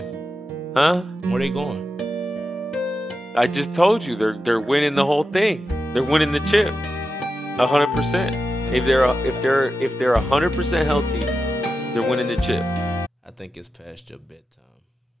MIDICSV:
0, 0, Header, 1, 8, 480
1, 0, Start_track
1, 0, Tempo, 743494
1, 794, Time_signature, 3, 2, 24, 8
1, 8436, End_track
2, 0, Start_track
2, 0, Title_t, "Vibraphone"
2, 0, Program_c, 0, 11
2, 3919, Note_on_c, 0, 86, 61
2, 4878, Note_on_c, 0, 67, 52
2, 5047, Note_off_c, 0, 86, 0
2, 5334, Note_off_c, 0, 67, 0
2, 7992, Note_on_c, 0, 77, 74
2, 8436, Note_off_c, 0, 77, 0
2, 8436, End_track
3, 0, Start_track
3, 0, Title_t, "Steel-string acoustic guitar"
3, 0, Program_c, 1, 25
3, 1286, Note_on_c, 1, 74, 76
3, 1763, Note_on_c, 1, 72, 70
3, 1773, Note_off_c, 1, 74, 0
3, 2003, Note_on_c, 1, 77, 80
3, 2005, Note_off_c, 1, 72, 0
3, 3416, Note_off_c, 1, 77, 0
3, 4414, Note_on_c, 1, 75, 73
3, 4655, Note_off_c, 1, 75, 0
3, 4659, Note_on_c, 1, 79, 81
3, 4897, Note_off_c, 1, 79, 0
3, 4900, Note_on_c, 1, 81, 85
3, 5138, Note_off_c, 1, 81, 0
3, 5141, Note_on_c, 1, 79, 90
3, 5372, Note_off_c, 1, 79, 0
3, 5375, Note_on_c, 1, 77, 81
3, 6301, Note_off_c, 1, 77, 0
3, 7238, Note_on_c, 1, 74, 64
3, 7275, Note_off_c, 1, 74, 0
3, 7278, Note_on_c, 1, 75, 85
3, 7508, Note_off_c, 1, 75, 0
3, 7511, Note_on_c, 1, 79, 92
3, 7757, Note_on_c, 1, 72, 79
3, 7759, Note_off_c, 1, 79, 0
3, 8436, Note_off_c, 1, 72, 0
3, 8436, End_track
4, 0, Start_track
4, 0, Title_t, "Violin"
4, 0, Program_c, 2, 40
4, 3670, Note_on_c, 2, 67, 86
4, 5093, Note_off_c, 2, 67, 0
4, 5116, Note_on_c, 2, 70, 99
4, 6530, Note_off_c, 2, 70, 0
4, 6558, Note_on_c, 2, 70, 107
4, 7991, Note_on_c, 2, 67, 92
4, 8000, Note_off_c, 2, 70, 0
4, 8436, Note_off_c, 2, 67, 0
4, 8436, End_track
5, 0, Start_track
5, 0, Title_t, "String section"
5, 0, Program_c, 3, 48
5, 3678, Note_on_c, 3, 58, 57
5, 3679, Note_on_c, 3, 55, 68
5, 3679, Note_on_c, 3, 67, 69
5, 5109, Note_off_c, 3, 55, 0
5, 5109, Note_off_c, 3, 67, 0
5, 5123, Note_on_c, 3, 53, 66
5, 5124, Note_on_c, 3, 62, 62
5, 5126, Note_on_c, 3, 81, 75
5, 6545, Note_off_c, 3, 53, 0
5, 6545, Note_off_c, 3, 62, 0
5, 6546, Note_off_c, 3, 81, 0
5, 6553, Note_on_c, 3, 67, 84
5, 6555, Note_on_c, 3, 48, 64
5, 6556, Note_on_c, 3, 60, 61
5, 7977, Note_off_c, 3, 67, 0
5, 7992, Note_on_c, 3, 65, 75
5, 8436, Note_off_c, 3, 48, 0
5, 8436, Note_off_c, 3, 58, 0
5, 8436, Note_off_c, 3, 60, 0
5, 8436, Note_off_c, 3, 65, 0
5, 8436, End_track
6, 0, Start_track
6, 0, Title_t, "Nylon-string guitar"
6, 0, Program_c, 4, 24
6, 0, Note_on_c, 4, 53, 69
6, 0, Note_on_c, 4, 58, 53
6, 0, Note_on_c, 4, 63, 47
6, 0, Note_on_c, 4, 70, 62
6, 79, Note_off_c, 4, 63, 0
6, 81, Note_on_c, 4, 63, 48
6, 317, Note_on_c, 4, 51, 54
6, 550, Note_off_c, 4, 53, 0
6, 555, Note_off_c, 4, 51, 0
6, 558, Note_on_c, 4, 53, 51
6, 768, Note_off_c, 4, 70, 0
6, 789, Note_off_c, 4, 53, 0
6, 791, Note_on_c, 4, 54, 74
6, 797, Note_on_c, 4, 70, 68
6, 1040, Note_off_c, 4, 63, 0
6, 1042, Note_on_c, 4, 63, 51
6, 1275, Note_off_c, 4, 58, 0
6, 1283, Note_on_c, 4, 58, 54
6, 1519, Note_off_c, 4, 63, 0
6, 1522, Note_on_c, 4, 63, 53
6, 1754, Note_off_c, 4, 70, 0
6, 1761, Note_on_c, 4, 70, 51
6, 1991, Note_off_c, 4, 70, 0
6, 1999, Note_on_c, 4, 70, 53
6, 2202, Note_off_c, 4, 54, 0
6, 2207, Note_off_c, 4, 70, 0
6, 2231, Note_on_c, 4, 53, 67
6, 2236, Note_on_c, 4, 69, 62
6, 2237, Note_off_c, 4, 58, 0
6, 2251, Note_off_c, 4, 63, 0
6, 2478, Note_on_c, 4, 63, 49
6, 2708, Note_on_c, 4, 60, 53
6, 2952, Note_off_c, 4, 63, 0
6, 2960, Note_on_c, 4, 63, 47
6, 3194, Note_off_c, 4, 53, 0
6, 3197, Note_on_c, 4, 55, 50
6, 3435, Note_off_c, 4, 55, 0
6, 3438, Note_on_c, 4, 53, 50
6, 3646, Note_off_c, 4, 60, 0
6, 3650, Note_off_c, 4, 69, 0
6, 3651, Note_off_c, 4, 63, 0
6, 3674, Note_on_c, 4, 51, 70
6, 3678, Note_off_c, 4, 53, 0
6, 3920, Note_on_c, 4, 62, 48
6, 4154, Note_on_c, 4, 55, 56
6, 4640, Note_off_c, 4, 51, 0
6, 4644, Note_on_c, 4, 50, 48
6, 4881, Note_off_c, 4, 50, 0
6, 4883, Note_on_c, 4, 48, 57
6, 4902, Note_off_c, 4, 62, 0
6, 5091, Note_off_c, 4, 55, 0
6, 5122, Note_on_c, 4, 46, 77
6, 5123, Note_off_c, 4, 48, 0
6, 5367, Note_on_c, 4, 62, 49
6, 5599, Note_on_c, 4, 53, 63
6, 5843, Note_off_c, 4, 62, 0
6, 5853, Note_on_c, 4, 62, 55
6, 6090, Note_on_c, 4, 65, 54
6, 6530, Note_off_c, 4, 46, 0
6, 6535, Note_off_c, 4, 65, 0
6, 6536, Note_off_c, 4, 62, 0
6, 6557, Note_off_c, 4, 53, 0
6, 6558, Note_on_c, 4, 48, 76
6, 6802, Note_on_c, 4, 58, 53
6, 7045, Note_on_c, 4, 55, 64
6, 7278, Note_off_c, 4, 58, 0
6, 7286, Note_on_c, 4, 58, 58
6, 7513, Note_off_c, 4, 48, 0
6, 7516, Note_on_c, 4, 50, 57
6, 7755, Note_off_c, 4, 50, 0
6, 7757, Note_on_c, 4, 51, 59
6, 7969, Note_off_c, 4, 55, 0
6, 7994, Note_on_c, 4, 53, 78
6, 7995, Note_off_c, 4, 51, 0
6, 8242, Note_on_c, 4, 63, 56
6, 8436, Note_off_c, 4, 53, 0
6, 8436, Note_off_c, 4, 58, 0
6, 8436, Note_off_c, 4, 63, 0
6, 8436, End_track
7, 0, Start_track
7, 0, Title_t, "Upright bass"
7, 0, Program_c, 5, 32
7, 3677, Note_on_c, 5, 39, 80
7, 4538, Note_off_c, 5, 39, 0
7, 5124, Note_on_c, 5, 34, 77
7, 5979, Note_off_c, 5, 34, 0
7, 6556, Note_on_c, 5, 36, 79
7, 7411, Note_off_c, 5, 36, 0
7, 7994, Note_on_c, 5, 41, 86
7, 8436, Note_off_c, 5, 41, 0
7, 8436, End_track
8, 0, Start_track
8, 0, Title_t, "Drums"
8, 6556, Note_on_c, 9, 51, 49
8, 6557, Note_on_c, 9, 36, 89
8, 6621, Note_off_c, 9, 51, 0
8, 6622, Note_off_c, 9, 36, 0
8, 6798, Note_on_c, 9, 51, 50
8, 6862, Note_off_c, 9, 51, 0
8, 7034, Note_on_c, 9, 51, 52
8, 7045, Note_on_c, 9, 37, 64
8, 7099, Note_off_c, 9, 51, 0
8, 7109, Note_off_c, 9, 37, 0
8, 7515, Note_on_c, 9, 51, 55
8, 7525, Note_on_c, 9, 37, 65
8, 7579, Note_off_c, 9, 51, 0
8, 7590, Note_off_c, 9, 37, 0
8, 7994, Note_on_c, 9, 36, 85
8, 7994, Note_on_c, 9, 51, 50
8, 8058, Note_off_c, 9, 36, 0
8, 8058, Note_off_c, 9, 51, 0
8, 8236, Note_on_c, 9, 51, 49
8, 8301, Note_off_c, 9, 51, 0
8, 8436, End_track
0, 0, End_of_file